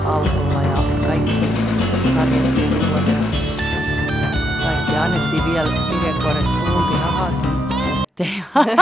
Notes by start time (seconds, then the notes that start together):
Already playing: G1 G2 G3 A3 F#4 D5
0.23 F#1 F#2 F#3, kick, floor tom, tambourine
0.50 floor tom, tambourine
0.64 floor tom, mid tom
0.75 D1 D2 D3, kick, tambourine
0.90 floor tom
1.01 floor tom, tambourine
1.15 mid tom
1.26 A1 A2 A3, snare, tambourine
1.42 snare
1.52 snare, tambourine
1.67 snare
1.78 F#1 F#2 F#3, snare, tambourine
1.93 snare
2.03 C2 C3 C4, snare, tambourine
2.18 snare
2.30 snare, tambourine
2.44 snare
2.55 D1 D2 D3, snare, tambourine
2.70 snare
2.79 F#1 F#2 F#3, snare, tambourine
2.95 snare
3.05 A1 A2 A3, snare, tambourine
3.21 snare
3.31 D1 D2 A2 D3 A3 F#4 D5, kick, floor tom, crash, tambourine
3.57 D1 A5, tambourine
3.70 floor tom, tambourine
3.83 D1, tambourine
3.96 floor tom, tambourine
4.09 D1 G5, tambourine
4.22 floor tom, mid tom, tambourine
4.34 D1 F#5, kick, tambourine
4.48 tambourine
4.59 C2 D2 A2 D3 A3 F#4, kick, tambourine
4.73 floor tom, tambourine
4.85 A1 D2 A2 D3 A3 F#4, snare, mid tom, tambourine
5.00 floor tom
5.12 F5, mid tom, tambourine
5.24 mid tom
5.36 B1 B2 F#3 G#3 B3 D#4 F#4 B4, kick, floor tom, tambourine
5.65 B1 D#5, tambourine
5.75 floor tom
5.89 B1 C#5, tambourine
6.02 floor tom, tambourine
6.14 B1, tambourine
6.21 D#5
6.28 floor tom, mid tom, tambourine
6.40 B1, kick, tambourine
6.46 B4
6.54 tambourine
6.65 F#1 B2 F#3 B3 D#4 F#4 B4, kick, tambourine
6.78 floor tom, tambourine
6.91 C#2 B2 F#3 B3 D#4 F#4 B4, snare, mid tom, tambourine
7.06 floor tom
7.17 mid tom, tambourine
7.31 mid tom
7.43 C2 C3 G3 C4 D#4 G4 C5 D#5, kick, floor tom, tambourine
7.68 C2 C5, tambourine
7.82 floor tom, tambourine
7.94 C2, tambourine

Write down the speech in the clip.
autolla ja kaikki tarjottiin ruuat ja kaikki annettiin vielä kirjakuoressa kulunkin rahaakin kätteen.